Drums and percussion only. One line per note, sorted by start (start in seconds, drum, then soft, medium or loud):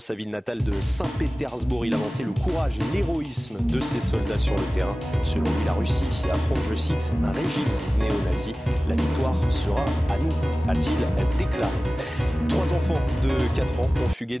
0.60 kick loud
0.60 closed hi-hat medium
0.72 snare soft
0.82 kick medium
0.82 closed hi-hat medium
1.04 snare loud
1.04 closed hi-hat medium
1.16 kick medium
1.26 closed hi-hat medium
1.48 closed hi-hat medium
1.60 kick medium
1.70 closed hi-hat medium
1.92 snare loud
1.92 closed hi-hat medium
2.04 snare soft
2.14 closed hi-hat medium
2.36 kick loud
2.36 closed hi-hat medium
2.48 snare soft
2.58 kick medium
2.58 closed hi-hat medium
2.70 closed hi-hat soft
2.80 snare loud
2.80 closed hi-hat medium
2.93 kick medium
3.03 closed hi-hat medium
3.15 closed hi-hat soft
3.25 closed hi-hat medium
3.47 closed hi-hat medium
3.59 kick medium
3.69 closed hi-hat medium
3.81 snare loud
3.91 snare soft
3.91 closed hi-hat medium
4.03 kick medium
4.13 kick loud
4.13 closed hi-hat medium
4.25 snare soft
4.35 kick medium
4.35 closed hi-hat medium
4.57 snare loud
4.57 closed hi-hat medium
4.69 kick medium
4.79 closed hi-hat medium
5.01 closed hi-hat medium
5.13 kick medium
5.23 closed hi-hat medium
5.45 snare loud
5.45 closed hi-hat medium
5.58 snare soft
5.68 closed hi-hat medium
5.90 kick loud
5.90 closed hi-hat medium
6.02 snare soft
6.12 kick medium
6.12 closed hi-hat medium
6.24 closed hi-hat soft
6.34 snare loud
6.34 closed hi-hat medium
6.46 kick medium
6.55 snare loud
6.55 closed hi-hat medium
6.68 closed hi-hat soft
6.78 closed hi-hat medium
7.00 closed hi-hat medium
7.12 kick medium
7.34 snare medium
7.44 snare medium
7.56 snare medium
7.66 kick loud
7.66 closed hi-hat medium
7.66 crash medium
7.78 snare soft
7.88 kick medium
7.88 closed hi-hat medium
8.10 snare loud
8.10 closed hi-hat medium
8.22 kick medium
8.32 closed hi-hat medium
8.54 closed hi-hat medium
8.66 kick medium
8.76 closed hi-hat medium
8.98 snare loud
8.98 closed hi-hat medium
9.10 snare medium
9.20 closed hi-hat medium
9.42 kick loud
9.42 closed hi-hat medium
9.54 snare soft
9.64 kick medium
9.64 closed hi-hat medium
9.77 closed hi-hat soft
9.87 snare loud
9.87 closed hi-hat medium
9.99 kick medium
10.09 closed hi-hat medium
10.21 closed hi-hat soft
10.31 closed hi-hat medium
10.53 closed hi-hat medium
10.65 kick medium
10.75 closed hi-hat medium
10.87 snare loud
10.97 snare medium
10.97 closed hi-hat medium
11.09 kick medium
11.19 kick loud
11.19 closed hi-hat medium
11.31 snare soft
11.41 kick medium
11.41 closed hi-hat medium
11.63 snare loud
11.63 closed hi-hat medium
11.75 kick medium
11.85 closed hi-hat medium
12.07 closed hi-hat medium
12.19 kick medium
12.29 closed hi-hat medium
12.51 snare loud
12.51 closed hi-hat medium
12.63 snare medium
12.73 closed hi-hat medium
12.95 kick loud
12.95 closed hi-hat medium
13.07 snare soft
13.17 kick medium
13.17 closed hi-hat medium
13.29 closed hi-hat soft
13.39 snare loud
13.39 closed hi-hat medium
13.51 kick medium
13.61 closed hi-hat medium
13.74 closed hi-hat soft
13.83 kick loud
13.83 closed hi-hat medium
13.96 snare soft
14.05 kick medium
14.05 closed hi-hat medium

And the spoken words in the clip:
sa ville natale de Saint-Pétersbourg, il a vanté le courage et l'héroïsme de ses soldats sur le terrain. Selon lui, la Russie affronte, je cite, un régime néo-nazi. La victoire sera à nous, a-t-il déclaré. Trois enfants de 4 ans ont fugué